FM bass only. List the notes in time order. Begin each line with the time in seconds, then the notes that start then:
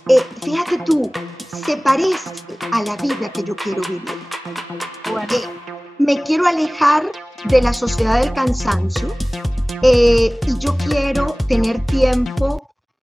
0.06 F1
0.31 F1
0.42 D#1
0.67 F1
0.91 F2
1.40 F1
1.77 F1
2.02 F1
2.26 F1
2.37 D#1
2.62 F1
2.86 F2
3.35 F1
3.72 F1
3.97 F1
4.21 F1
4.32 D#1
4.57 F1
4.81 F2
5.30 F1
7.62 F1
7.87 F1
8.11 F1
8.23 D#1
8.47 F1
8.71 F2
9.20 F1
9.58 F1
9.82 F1
10.06 F1
10.18 D#1
10.42 F1
10.67 F2
11.15 F1
11.53 F1
11.77 F1
12.01 F1
12.13 D#1
12.37 F1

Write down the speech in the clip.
fíjate tú, se parece a la vida que yo quiero vivir. me quiero alejar de la sociedad del cansancio, eh, y yo quiero tener tiempo